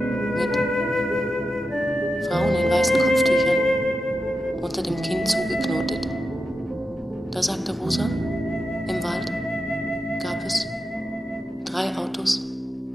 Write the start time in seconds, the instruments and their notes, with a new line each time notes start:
Already playing: grand piano B2 D4 E4 G#4, flute B4
0.21 grand piano G#3
0.50 grand piano D4
0.81 grand piano E4
1.10 grand piano G#4
1.40 grand piano E4
1.70 grand piano D4, flute D5
2.01 grand piano G#4
2.30 grand piano E2, flute C5
2.63 grand piano A3
2.94 grand piano C4
3.25 grand piano E4
3.57 grand piano A4
3.89 grand piano C5
4.22 grand piano A4
4.53 grand piano E4
4.87 grand piano E3, flute E5
5.21 grand piano A3
5.58 grand piano C4
5.95 grand piano E4
6.31 grand piano A4
6.70 grand piano C5
7.10 grand piano A4
7.48 grand piano E4
7.83 grand piano E2, flute E5
7.91 grand piano B2
7.98 grand piano G3
8.06 grand piano B3
8.13 grand piano E4
8.21 grand piano G4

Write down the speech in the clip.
Mit Frauen in weißen Kopftüchern. Unter dem Kinn zugeknotet. Da sagte Rosa, im Wald gab es drei Autos,